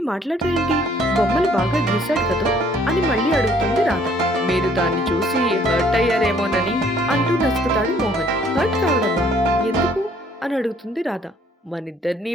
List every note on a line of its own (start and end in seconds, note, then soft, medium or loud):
0.41 0.79 F1 medium
0.41 0.97 F2 medium
0.41 0.55 F4 medium
0.41 1.54 F4 loud
0.56 0.70 F4 medium
0.56 0.83 C5 medium
0.69 0.84 F3 medium
0.69 0.85 A3 medium
0.69 0.80 C4 medium
0.69 0.85 C4 medium
0.69 0.80 F4 medium
0.69 0.85 F4 medium
0.69 0.84 F4 medium
0.69 0.80 C5 loud
0.69 0.80 A5 loud
0.85 1.00 C4 soft
0.85 0.99 F4 medium
0.85 1.14 F4 medium
0.99 1.37 C2 medium
0.99 1.55 C3 medium
0.99 1.41 C4 medium
0.99 1.15 E5 loud
1.15 1.28 F4 medium
1.15 1.43 F5 medium
1.29 1.43 F3 medium
1.29 1.44 A3 medium
1.29 1.38 C4 medium
1.29 1.44 C4 medium
1.29 1.43 F4 medium
1.29 1.38 F4 medium
1.29 1.42 F4 medium
1.29 1.39 C5 medium
1.29 1.39 A5 medium
1.43 1.58 C4 soft
1.43 1.57 F4 medium
1.43 1.58 F4 medium
1.43 1.57 F5 medium
1.58 1.95 A#1 loud
1.58 2.13 A#2 medium
1.58 1.99 F3 medium
1.58 2.18 F4 loud
1.58 1.74 D5 medium
1.73 2.01 D4 medium
1.73 1.86 C5 medium
1.87 2.15 F3 medium
1.87 1.96 A#3 medium
1.87 2.15 A#3 medium
1.87 2.15 D4 medium
1.87 1.96 F4 medium
1.87 2.16 F4 medium
1.87 2.28 A#4 medium
1.87 2.14 D5 medium
1.87 1.96 D5 loud
1.87 1.97 A#5 loud
2.02 2.42 D4 medium
2.16 2.53 F1 medium
2.16 2.43 A2 medium
2.16 2.57 F4 medium
2.16 2.76 A4 loud
2.16 2.30 C5 medium
2.31 2.46 C5 medium
2.45 2.73 A#2 medium
2.45 2.54 A#3 medium
2.45 2.74 A#3 medium
2.45 2.54 F4 medium
2.45 2.55 D5 medium
2.45 2.66 D5 medium
2.45 2.55 A#5 loud
2.60 2.74 F4 medium
2.74 3.12 C2 medium
2.74 3.29 C3 medium
2.74 3.15 G3 medium
2.74 3.62 G4 loud
2.89 3.17 C4 medium
2.89 3.29 C5 medium
3.02 3.17 E3 medium
3.02 3.18 G3 medium
3.02 3.12 C4 medium
3.02 3.18 C4 medium
3.02 3.12 E4 loud
3.02 3.15 E4 medium
3.02 3.44 A#4 medium
3.02 3.12 C5 medium
3.02 3.13 G5 loud
3.16 4.05 C4 medium
3.16 3.32 C4 soft
3.16 3.31 E4 medium
3.31 3.70 G1 medium
3.31 3.87 G2 medium
3.31 3.60 G4 medium
3.31 3.47 E5 medium
3.47 3.88 A#4 medium
3.47 3.74 F5 loud
3.60 3.88 E3 medium
3.60 3.89 G3 medium
3.60 3.70 C4 medium
3.60 3.89 C4 medium
3.60 3.71 E4 medium
3.60 3.89 E4 medium
3.60 3.90 G4 medium
3.60 3.89 A#4 medium
3.60 3.71 C5 medium
3.60 3.71 G5 medium
3.76 3.90 E4 medium
3.76 3.89 F5 loud
3.90 4.45 F2 medium
3.90 4.28 F2 medium
3.90 5.30 F3 medium
3.90 4.73 A4 loud
3.90 4.06 D5 medium
4.05 4.34 C4 medium
4.05 4.19 C5 medium
4.18 4.33 F3 medium
4.18 4.34 A3 medium
4.18 4.29 C4 medium
4.18 4.34 C4 medium
4.18 4.48 F4 medium
4.18 4.29 F4 medium
4.18 4.32 F4 medium
4.18 4.29 C5 loud
4.18 4.34 F5 loud
4.18 4.29 A5 loud
4.34 5.74 C4 medium
4.34 4.49 C4 soft
4.34 4.48 F4 medium
4.34 4.49 D5 medium
4.48 4.86 C2 medium
4.48 5.04 C3 medium
4.48 4.63 F4 medium
4.48 4.90 C5 medium
4.64 4.78 F4 medium
4.76 4.91 F3 medium
4.76 4.92 A3 medium
4.76 4.86 C4 medium
4.76 4.92 C4 medium
4.76 4.87 F4 medium
4.76 4.93 F4 medium
4.76 4.91 F4 medium
4.76 4.94 A4 medium
4.76 4.87 C5 medium
4.76 4.87 A5 medium
4.92 5.07 C4 medium
4.92 5.06 F4 medium
4.92 5.07 F4 medium
4.92 5.08 G4 medium
5.06 5.62 F2 medium
5.06 5.44 F2 medium
5.06 5.21 F4 medium
5.06 6.25 A4 loud
5.22 5.35 F4 medium
5.22 5.49 C5 medium
5.34 5.49 F3 medium
5.34 5.50 A3 medium
5.34 5.45 C4 loud
5.34 5.50 C4 medium
5.34 5.45 F4 medium
5.34 5.50 F4 medium
5.34 5.49 F4 medium
5.34 5.45 C5 loud
5.34 5.45 A5 loud
5.50 5.65 C4 soft
5.50 5.64 F4 medium
5.64 6.02 C2 medium
5.64 6.20 C3 medium
5.64 5.79 F4 medium
5.64 5.79 E5 loud
5.79 5.93 F4 medium
5.79 6.07 F5 medium
5.93 6.08 F3 medium
5.93 6.08 A3 medium
5.93 6.03 C4 medium
5.93 6.09 C4 medium
5.93 6.03 F4 medium
5.93 6.08 F4 medium
5.93 6.07 F4 medium
5.93 6.03 C5 medium
5.93 6.04 A5 medium
6.08 6.23 C4 medium
6.08 6.22 F4 medium
6.08 6.37 F4 medium
6.08 6.23 F5 loud
6.22 6.42 F2 medium
6.22 6.79 F2 medium
6.22 6.65 F3 medium
6.22 7.39 F4 loud
6.22 6.38 D5 medium
6.38 6.52 F4 medium
6.38 6.52 C5 medium
6.52 6.77 G1 medium
6.52 6.67 F3 medium
6.52 6.67 A3 medium
6.52 6.62 C4 medium
6.52 6.68 C4 medium
6.52 6.62 F4 loud
6.52 6.66 F4 medium
6.52 6.62 C5 loud
6.52 6.82 D5 medium
6.52 6.62 A5 medium
6.67 6.82 C4 soft
6.67 6.80 F4 medium
6.67 6.81 F4 medium
6.81 7.06 A1 medium
6.81 7.37 C3 medium
6.81 6.96 F4 medium
6.81 6.96 C5 medium
6.97 7.25 F4 medium
6.97 7.10 C5 medium
7.10 7.36 A#1 medium
7.10 7.25 F3 medium
7.10 7.26 A3 medium
7.10 7.20 C4 medium
7.10 7.88 C4 medium
7.10 7.26 C4 medium
7.10 7.20 F4 medium
7.10 7.24 F4 medium
7.10 7.21 C5 medium
7.10 7.31 D5 medium
7.10 7.21 A5 medium
7.25 7.40 C4 soft
7.25 7.39 F4 medium
7.25 7.40 F4 medium
7.40 7.78 C2 medium
7.40 7.96 C3 medium
7.40 7.68 E4 medium
7.40 7.67 G4 loud
7.55 7.96 G4 medium
7.55 7.83 C5 medium
7.69 7.84 E3 medium
7.69 7.84 G3 medium
7.69 7.79 C4 loud
7.69 7.85 C4 medium
7.69 8.24 E4 medium
7.69 7.79 E4 loud
7.69 8.11 E4 medium
7.69 7.83 E4 medium
7.69 7.79 C5 loud
7.69 7.79 G5 medium
7.85 7.99 C4 soft
7.85 7.98 E4 medium
7.85 8.25 A#4 medium
7.99 8.36 G1 medium
7.99 8.55 G2 medium
7.99 8.40 G4 medium
7.99 8.15 D5 medium
8.14 8.55 E4 medium
8.14 8.41 E5 medium
8.27 8.43 E3 medium
8.27 8.43 G3 medium
8.27 8.37 C4 medium
8.27 8.43 C4 medium
8.27 8.37 E4 medium
8.27 8.54 G4 medium
8.27 8.57 A#4 medium
8.27 8.38 C5 medium
8.27 8.38 G5 loud
8.31 8.43 E4 medium
8.43 8.59 C4 soft
8.43 8.57 E4 medium
8.43 8.57 G4 medium
8.43 8.57 E5 medium
8.57 8.95 F2 loud
8.57 9.14 F2 medium
8.57 8.99 F3 medium
8.57 9.12 A4 loud
8.57 8.73 D5 medium
8.73 9.01 C4 medium
8.73 8.87 C5 medium
8.87 9.15 F3 medium
8.87 9.15 A3 medium
8.87 8.96 C4 medium
8.87 9.15 C4 medium
8.87 8.96 F4 medium
8.87 9.16 F4 medium
8.87 8.96 C5 loud
8.87 9.02 C5 medium
8.87 8.96 A5 loud
9.02 9.43 C4 medium
9.02 9.17 E5 medium
9.16 9.54 C2 medium
9.16 9.72 C3 medium
9.16 9.30 F4 medium
9.16 9.57 A4 medium
9.16 9.58 F5 medium
9.31 9.44 F4 medium
9.45 9.59 F3 medium
9.45 9.60 A3 medium
9.45 9.54 C4 medium
9.45 9.60 C4 medium
9.45 9.59 F4 medium
9.45 9.55 F4 medium
9.45 9.58 F4 medium
9.45 9.55 C5 medium
9.45 9.55 A5 medium
9.59 9.74 C4 medium
9.59 9.73 F4 medium
9.59 9.75 F4 soft
9.74 9.88 F1 medium
9.74 9.86 F2 medium
9.74 9.86 C3 medium
9.74 9.86 F3 medium
9.74 9.88 A3 medium
9.74 9.87 A3 medium
9.74 9.86 C4 medium
9.74 9.87 C4 medium
9.74 9.90 C4 medium
9.74 9.87 F4 medium
9.74 9.87 F4 loud
9.74 9.89 A4 medium
9.74 9.87 C5 medium
9.74 9.89 F5 medium
9.74 9.87 A5 medium
9.78 9.91 F4 medium
9.78 9.92 A4 medium